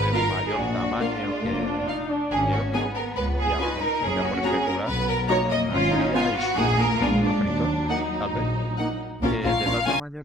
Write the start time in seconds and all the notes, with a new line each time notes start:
Already playing: B3 B4
0.13 B3 D#4 F4 A#4 F5
0.47 G#4
0.56 A#1 D4 F#4
1.00 A#3 F4 F5
1.21 G#3
1.43 F1 A#3
1.66 D4
1.87 D#4 F5
2.09 D4
2.30 G#1 C#4 G#4
2.52 F#4
2.73 B3 D#4 G#4 G#5
2.95 A#4
3.17 C#2 B4
3.39 G#4
3.60 C#4 D#4 F4 B4 G#5
3.81 A#4
4.02 F#1 C#4 G#4
4.23 F#4
4.44 C#4 F#4 G#4 A#5
4.66 A#4
4.87 B1 B3 B4
5.09 A#4
5.28 A#3 D#4 F#4 C#5 A#5
5.51 D#5
5.71 G#1 C#4 F4
5.93 D#4
6.14 B3 F4 G#5
6.36 F#4
6.57 A#1 A#3 D#4 G#4 F#5
6.79 A#4
7.00 A#1 G#3 B3 D4 F4 G#5
7.22 D4
7.45 D#2 F#3 D4
7.88 A#3 D#4 F#5
8.34 A#1
8.78 A#3 D#4 F#5
9.22 A#1 A#2 C#4 F4 A#4 F5
9.44 A#1 A#2 C#4 F4 A#4 F5
9.65 A#1 A#2 C#4 F4 A#4 F5
9.87 A#1 A#2 C#4 F4 A#4 F5 G#5